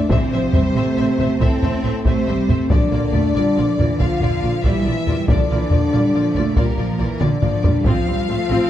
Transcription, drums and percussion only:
0.10 taiko loud
0.53 taiko low medium
1.19 taiko low soft
1.41 taiko medium
1.62 taiko low soft
2.05 taiko medium
2.48 taiko low soft
2.70 taiko medium
3.14 taiko low medium
3.79 taiko low soft
3.99 taiko medium
4.21 taiko low soft
4.64 taiko medium
5.07 taiko low soft
5.28 taiko medium
5.70 taiko low medium
6.35 taiko low soft
6.56 taiko medium
6.78 taiko low soft
7.21 taiko mid medium
7.42 taiko low-mid medium
7.64 taiko low medium
7.84 taiko medium

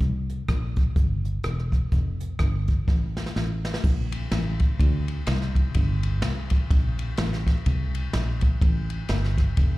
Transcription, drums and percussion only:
0.00 kick loud
0.00 closed hi-hat medium
0.30 closed hi-hat medium
0.49 kick medium
0.49 cross-stick loud
0.49 closed hi-hat medium
0.76 kick medium
0.76 closed hi-hat medium
0.96 kick loud
0.96 closed hi-hat medium
1.25 closed hi-hat medium
1.43 cross-stick medium
1.43 closed hi-hat medium
1.59 cross-stick soft
1.72 kick medium
1.72 cross-stick soft
1.72 closed hi-hat medium
1.92 kick loud
1.92 closed hi-hat medium
2.20 closed hi-hat medium
2.39 kick medium
2.39 cross-stick loud
2.39 closed hi-hat medium
2.68 kick medium
2.68 closed hi-hat medium
2.88 kick loud
2.88 snare medium
3.17 snare medium
3.26 snare medium
3.36 snare medium
3.65 snare medium
3.74 snare medium
3.84 kick loud
3.84 crash medium
4.12 ride bell medium
4.31 snare loud
4.31 ride bell medium
4.60 kick medium
4.60 ride bell medium
4.80 kick loud
4.80 ride bell medium
5.08 ride bell medium
5.27 snare loud
5.27 ride bell medium
5.42 snare soft
5.55 kick medium
5.55 ride bell medium
5.74 kick loud
5.74 ride bell medium
6.03 ride bell medium
6.22 snare loud
6.22 ride bell medium
6.50 kick medium
6.50 ride bell medium
6.71 kick loud
6.71 ride bell medium
6.99 ride bell medium
7.17 snare loud
7.17 ride bell medium
7.33 snare soft
7.47 kick medium
7.47 snare soft
7.47 ride bell medium
7.66 kick loud
7.66 ride bell medium
7.95 ride bell medium
8.13 snare loud
8.13 ride bell medium
8.41 kick medium
8.41 ride bell medium
8.62 kick loud
8.62 ride bell medium
8.90 ride bell medium
9.09 snare loud
9.09 ride bell medium
9.24 snare soft
9.38 kick medium
9.38 snare soft
9.38 ride bell medium
9.57 kick loud
9.57 ride bell medium

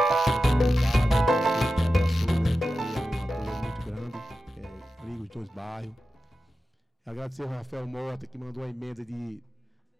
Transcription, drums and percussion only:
0.10 high conga soft
0.27 cowbell medium
0.27 high conga loud
0.27 low timbale medium
0.27 low agogo medium
0.27 short guiro medium
0.44 cowbell medium
0.44 high conga soft
0.44 low agogo loud
0.44 short guiro medium
0.44 claves medium
0.60 cowbell loud
0.60 high conga soft
0.60 long guiro medium
0.77 cowbell medium
0.77 high conga soft
0.77 low agogo medium
0.94 cowbell medium
0.94 high conga medium
0.94 low timbale medium
0.94 low agogo loud
0.94 short guiro medium
0.94 claves medium
1.11 cowbell medium
1.11 high conga medium
1.11 short guiro medium
1.28 cowbell loud
1.28 high conga soft
1.28 low agogo medium
1.28 long guiro medium
1.44 cowbell medium
1.44 high conga soft
1.44 low agogo medium
1.61 cowbell medium
1.61 high conga medium
1.61 low timbale medium
1.61 low agogo loud
1.61 short guiro medium
1.61 claves medium
1.78 cowbell medium
1.78 high conga soft
1.78 short guiro medium
1.95 cowbell loud
1.95 high conga soft
1.95 low conga medium
1.95 low agogo loud
1.95 long guiro medium
1.95 claves medium
2.12 high conga soft
2.28 cowbell medium
2.28 high conga soft
2.28 low timbale medium
2.28 low agogo medium
2.28 short guiro medium
2.45 cowbell medium
2.45 high conga medium
2.45 short guiro medium
2.61 cowbell loud
2.61 high conga soft
2.61 low agogo loud
2.61 long guiro medium
2.61 claves medium
2.80 high conga soft
2.95 cowbell medium
2.95 high conga loud
2.95 low timbale medium
2.95 low agogo medium
2.95 short guiro medium
3.12 cowbell medium
3.12 high conga soft
3.12 low agogo loud
3.12 short guiro medium
3.12 claves medium
3.29 cowbell loud
3.29 high conga soft
3.29 long guiro medium
3.46 cowbell medium
3.46 high conga soft
3.46 low agogo medium
3.63 cowbell medium
3.63 high conga medium
3.63 low timbale medium
3.63 low agogo loud
3.63 short guiro medium
3.63 claves medium
3.79 cowbell medium
3.79 high conga medium
3.79 short guiro medium
3.96 cowbell loud
3.96 high conga soft
3.96 low agogo medium
3.96 long guiro medium
4.13 cowbell medium
4.13 high conga soft
4.13 low agogo medium
4.30 cowbell medium
4.30 high conga loud
4.30 low timbale medium
4.30 low agogo loud
4.30 short guiro medium
4.30 claves medium
4.47 cowbell medium
4.47 high conga soft
4.47 short guiro medium
4.64 cowbell loud
4.64 high conga soft
4.64 low conga medium
4.64 low agogo loud
4.64 long guiro medium
4.64 claves medium
4.97 cowbell medium
4.97 high conga soft
4.97 low timbale medium
4.97 low agogo medium
4.97 short guiro medium
5.14 cowbell medium
5.14 high conga medium
5.14 short guiro medium
5.30 cowbell loud
5.30 high conga soft
5.30 high timbale medium
5.30 low agogo loud
5.30 long guiro medium
5.30 claves medium
5.42 high timbale medium
5.47 high conga soft
5.53 high timbale loud
5.64 cowbell medium
5.64 high conga loud
5.64 high timbale loud
5.64 low agogo medium
5.64 short guiro medium
5.76 low timbale medium
5.80 cowbell medium
5.80 high bongo loud
5.80 high conga soft
5.80 low agogo loud
5.80 short guiro medium
5.80 claves medium
5.87 low timbale medium
5.97 cowbell loud
5.97 high bongo loud
5.97 high conga soft
5.97 low timbale loud
5.97 long guiro medium
6.09 low timbale medium
6.14 cowbell medium
6.14 low bongo loud
6.14 high conga soft
6.14 low agogo medium
6.21 low timbale medium
6.31 cowbell medium
6.31 low bongo medium
6.31 high conga medium
6.31 low timbale loud
6.31 low agogo loud
6.31 short guiro medium
6.31 claves medium
6.43 low timbale medium
6.48 cowbell medium
6.48 low bongo medium
6.48 high conga medium
6.48 short guiro medium
6.54 low timbale medium

